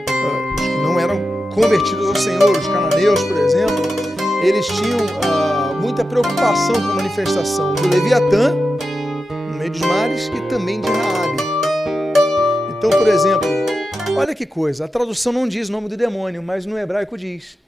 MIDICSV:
0, 0, Header, 1, 3, 480
1, 0, Start_track
1, 0, Tempo, 1025641
1, 37, Time_signature, 9, 3, 24, 8
1, 6669, End_track
2, 0, Start_track
2, 0, Title_t, "Bouzouki"
2, 0, Program_c, 0, 25
2, 35, Note_on_c, 0, 72, 94
2, 259, Note_off_c, 0, 72, 0
2, 269, Note_on_c, 0, 72, 90
2, 758, Note_off_c, 0, 72, 0
2, 760, Note_on_c, 0, 74, 90
2, 981, Note_off_c, 0, 74, 0
2, 1007, Note_on_c, 0, 75, 108
2, 1113, Note_off_c, 0, 75, 0
2, 1126, Note_on_c, 0, 74, 86
2, 1151, Note_off_c, 0, 74, 0
2, 1156, Note_on_c, 0, 72, 74
2, 1184, Note_off_c, 0, 72, 0
2, 1190, Note_on_c, 0, 74, 94
2, 1348, Note_off_c, 0, 74, 0
2, 1363, Note_on_c, 0, 74, 98
2, 1471, Note_off_c, 0, 74, 0
2, 1479, Note_on_c, 0, 71, 95
2, 1700, Note_off_c, 0, 71, 0
2, 1723, Note_on_c, 0, 71, 85
2, 1751, Note_off_c, 0, 71, 0
2, 1764, Note_on_c, 0, 71, 67
2, 1790, Note_off_c, 0, 71, 0
2, 1796, Note_on_c, 0, 71, 70
2, 1818, Note_off_c, 0, 71, 0
2, 1824, Note_on_c, 0, 71, 70
2, 1854, Note_off_c, 0, 71, 0
2, 1861, Note_on_c, 0, 71, 66
2, 1884, Note_off_c, 0, 71, 0
2, 1890, Note_on_c, 0, 71, 56
2, 1921, Note_off_c, 0, 71, 0
2, 1959, Note_on_c, 0, 72, 86
2, 2180, Note_off_c, 0, 72, 0
2, 2196, Note_on_c, 0, 68, 85
2, 2229, Note_off_c, 0, 68, 0
2, 2234, Note_on_c, 0, 68, 62
2, 2257, Note_off_c, 0, 68, 0
2, 2263, Note_on_c, 0, 68, 72
2, 2293, Note_off_c, 0, 68, 0
2, 2298, Note_on_c, 0, 68, 62
2, 2328, Note_off_c, 0, 68, 0
2, 2334, Note_on_c, 0, 68, 69
2, 2369, Note_off_c, 0, 68, 0
2, 2377, Note_on_c, 0, 68, 68
2, 2408, Note_off_c, 0, 68, 0
2, 2445, Note_on_c, 0, 67, 87
2, 2900, Note_off_c, 0, 67, 0
2, 2919, Note_on_c, 0, 65, 79
2, 2945, Note_off_c, 0, 65, 0
2, 2946, Note_on_c, 0, 67, 67
2, 2978, Note_off_c, 0, 67, 0
2, 2983, Note_on_c, 0, 65, 81
2, 3154, Note_off_c, 0, 65, 0
2, 3156, Note_on_c, 0, 67, 91
2, 3266, Note_off_c, 0, 67, 0
2, 3271, Note_on_c, 0, 68, 83
2, 3383, Note_off_c, 0, 68, 0
2, 3396, Note_on_c, 0, 67, 75
2, 3618, Note_off_c, 0, 67, 0
2, 3637, Note_on_c, 0, 71, 86
2, 3664, Note_off_c, 0, 71, 0
2, 3666, Note_on_c, 0, 68, 77
2, 3698, Note_off_c, 0, 68, 0
2, 3705, Note_on_c, 0, 71, 95
2, 4097, Note_off_c, 0, 71, 0
2, 4121, Note_on_c, 0, 68, 77
2, 4578, Note_off_c, 0, 68, 0
2, 4599, Note_on_c, 0, 72, 89
2, 5081, Note_off_c, 0, 72, 0
2, 5086, Note_on_c, 0, 72, 78
2, 5112, Note_off_c, 0, 72, 0
2, 5121, Note_on_c, 0, 72, 62
2, 5147, Note_off_c, 0, 72, 0
2, 5163, Note_on_c, 0, 72, 66
2, 5185, Note_off_c, 0, 72, 0
2, 5195, Note_on_c, 0, 72, 58
2, 5212, Note_off_c, 0, 72, 0
2, 5218, Note_on_c, 0, 72, 66
2, 5247, Note_off_c, 0, 72, 0
2, 5256, Note_on_c, 0, 72, 57
2, 5284, Note_off_c, 0, 72, 0
2, 5327, Note_on_c, 0, 74, 95
2, 5432, Note_off_c, 0, 74, 0
2, 5443, Note_on_c, 0, 75, 85
2, 5685, Note_off_c, 0, 75, 0
2, 5687, Note_on_c, 0, 74, 100
2, 6039, Note_off_c, 0, 74, 0
2, 6044, Note_on_c, 0, 74, 90
2, 6262, Note_off_c, 0, 74, 0
2, 6284, Note_on_c, 0, 71, 75
2, 6400, Note_on_c, 0, 68, 71
2, 6402, Note_off_c, 0, 71, 0
2, 6520, Note_off_c, 0, 68, 0
2, 6522, Note_on_c, 0, 67, 72
2, 6547, Note_off_c, 0, 67, 0
2, 6549, Note_on_c, 0, 65, 61
2, 6579, Note_off_c, 0, 65, 0
2, 6581, Note_on_c, 0, 67, 71
2, 6669, Note_off_c, 0, 67, 0
2, 6669, End_track
3, 0, Start_track
3, 0, Title_t, "Nylon-string guitar"
3, 0, Program_c, 1, 24
3, 32, Note_on_c, 1, 48, 59
3, 272, Note_on_c, 1, 55, 47
3, 275, Note_on_c, 1, 60, 43
3, 277, Note_on_c, 1, 63, 51
3, 499, Note_off_c, 1, 48, 0
3, 514, Note_on_c, 1, 43, 64
3, 657, Note_off_c, 1, 55, 0
3, 659, Note_off_c, 1, 60, 0
3, 661, Note_off_c, 1, 63, 0
3, 747, Note_on_c, 1, 55, 48
3, 750, Note_on_c, 1, 63, 53
3, 751, Note_on_c, 1, 60, 43
3, 980, Note_off_c, 1, 43, 0
3, 989, Note_on_c, 1, 48, 59
3, 1135, Note_off_c, 1, 55, 0
3, 1135, Note_off_c, 1, 60, 0
3, 1136, Note_off_c, 1, 63, 0
3, 1227, Note_on_c, 1, 55, 48
3, 1230, Note_on_c, 1, 60, 40
3, 1234, Note_on_c, 1, 63, 52
3, 1457, Note_off_c, 1, 48, 0
3, 1467, Note_on_c, 1, 43, 66
3, 1614, Note_off_c, 1, 55, 0
3, 1615, Note_off_c, 1, 60, 0
3, 1618, Note_off_c, 1, 63, 0
3, 1709, Note_on_c, 1, 55, 44
3, 1710, Note_on_c, 1, 60, 42
3, 1714, Note_on_c, 1, 63, 53
3, 1936, Note_off_c, 1, 43, 0
3, 1944, Note_off_c, 1, 55, 0
3, 1946, Note_off_c, 1, 60, 0
3, 1949, Note_off_c, 1, 63, 0
3, 1950, Note_on_c, 1, 55, 46
3, 1953, Note_on_c, 1, 60, 46
3, 1954, Note_on_c, 1, 63, 54
3, 2143, Note_off_c, 1, 55, 0
3, 2145, Note_off_c, 1, 60, 0
3, 2146, Note_off_c, 1, 63, 0
3, 2190, Note_on_c, 1, 43, 61
3, 2431, Note_on_c, 1, 55, 45
3, 2433, Note_on_c, 1, 60, 44
3, 2434, Note_on_c, 1, 62, 48
3, 2657, Note_off_c, 1, 43, 0
3, 2672, Note_on_c, 1, 50, 70
3, 2815, Note_off_c, 1, 55, 0
3, 2817, Note_off_c, 1, 60, 0
3, 2817, Note_off_c, 1, 62, 0
3, 2914, Note_on_c, 1, 55, 49
3, 2916, Note_on_c, 1, 60, 44
3, 2921, Note_on_c, 1, 62, 57
3, 3138, Note_off_c, 1, 50, 0
3, 3151, Note_on_c, 1, 43, 58
3, 3297, Note_off_c, 1, 55, 0
3, 3299, Note_off_c, 1, 60, 0
3, 3301, Note_off_c, 1, 62, 0
3, 3389, Note_on_c, 1, 55, 50
3, 3392, Note_on_c, 1, 60, 41
3, 3395, Note_on_c, 1, 62, 55
3, 3617, Note_off_c, 1, 43, 0
3, 3626, Note_on_c, 1, 50, 67
3, 3774, Note_off_c, 1, 55, 0
3, 3776, Note_off_c, 1, 60, 0
3, 3778, Note_off_c, 1, 62, 0
3, 3871, Note_on_c, 1, 60, 44
3, 3872, Note_on_c, 1, 62, 56
3, 4095, Note_off_c, 1, 50, 0
3, 4108, Note_off_c, 1, 62, 0
3, 4109, Note_off_c, 1, 60, 0
3, 4111, Note_on_c, 1, 50, 46
3, 4113, Note_on_c, 1, 60, 41
3, 4115, Note_on_c, 1, 62, 52
3, 4304, Note_off_c, 1, 50, 0
3, 4305, Note_off_c, 1, 60, 0
3, 4305, Note_off_c, 1, 62, 0
3, 4352, Note_on_c, 1, 51, 64
3, 4586, Note_on_c, 1, 58, 50
3, 4589, Note_on_c, 1, 63, 44
3, 4592, Note_on_c, 1, 67, 56
3, 4818, Note_off_c, 1, 51, 0
3, 4831, Note_on_c, 1, 46, 72
3, 4972, Note_off_c, 1, 58, 0
3, 4975, Note_off_c, 1, 63, 0
3, 4976, Note_off_c, 1, 67, 0
3, 5068, Note_on_c, 1, 58, 50
3, 5071, Note_on_c, 1, 63, 42
3, 5072, Note_on_c, 1, 67, 51
3, 5297, Note_off_c, 1, 46, 0
3, 5310, Note_on_c, 1, 51, 56
3, 5454, Note_off_c, 1, 58, 0
3, 5455, Note_off_c, 1, 63, 0
3, 5456, Note_off_c, 1, 67, 0
3, 5549, Note_on_c, 1, 58, 48
3, 5552, Note_on_c, 1, 63, 45
3, 5554, Note_on_c, 1, 67, 50
3, 5777, Note_off_c, 1, 51, 0
3, 5790, Note_on_c, 1, 46, 68
3, 5935, Note_off_c, 1, 58, 0
3, 5937, Note_off_c, 1, 63, 0
3, 5937, Note_off_c, 1, 67, 0
3, 6029, Note_on_c, 1, 58, 44
3, 6032, Note_on_c, 1, 63, 44
3, 6035, Note_on_c, 1, 67, 52
3, 6257, Note_off_c, 1, 46, 0
3, 6268, Note_off_c, 1, 58, 0
3, 6269, Note_off_c, 1, 63, 0
3, 6273, Note_on_c, 1, 58, 48
3, 6274, Note_off_c, 1, 67, 0
3, 6276, Note_on_c, 1, 63, 43
3, 6279, Note_on_c, 1, 67, 49
3, 6465, Note_off_c, 1, 58, 0
3, 6466, Note_off_c, 1, 63, 0
3, 6469, Note_off_c, 1, 67, 0
3, 6514, Note_on_c, 1, 44, 59
3, 6669, Note_off_c, 1, 44, 0
3, 6669, End_track
0, 0, End_of_file